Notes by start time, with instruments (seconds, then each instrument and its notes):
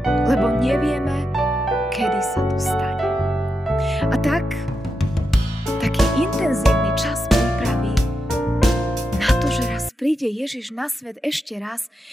0.04 fingered electric bass B1, grand piano D3 B3 D4 B4 F#5
0.37 grand piano G4 E5
0.55 fingered electric bass B1
0.69 grand piano F#4 D5
1.05 fingered electric bass F#1
1.34 fingered electric bass B1, grand piano D5 A5
1.67 grand piano B4 G5
2.00 grand piano A4 F#5
2.36 fingered electric bass F#1, grand piano A3 C#4 F#4
2.66 grand piano A4 F#5
2.99 grand piano G4 E5
3.19 fingered electric bass F#1
3.66 fingered electric bass C#2, grand piano A4 E5
4.01 fingered electric bass A1, grand piano E3 A3 C#4
4.68 high tom
4.85 mid tom
5.01 fingered electric bass G1, mid tom
5.17 floor tom
5.33 fingered electric bass A1, kick, crash
5.66 grand piano C#4 A4, closed hi-hat
5.83 fingered electric bass A1
5.99 grand piano E4 C#5, kick, snare, closed hi-hat
6.32 grand piano E3 A3 C#4, closed hi-hat
6.65 fingered electric bass A1, grand piano E4 C#5, kick, closed hi-hat
6.98 closed hi-hat
7.31 fingered electric bass B1, grand piano F4 D5, kick, snare, closed hi-hat
7.64 fingered electric bass A#1, grand piano D3 C4 A4, closed hi-hat
7.97 kick, closed hi-hat
8.30 grand piano D4 A#4, closed hi-hat, floor tom
8.47 fingered electric bass A#1
8.62 grand piano F4 C5, kick, snare, closed hi-hat
8.97 closed hi-hat
9.12 closed hi-hat, floor tom
9.28 fingered electric bass A#1, grand piano F4 C5, kick, closed hi-hat
9.45 snare
9.62 closed hi-hat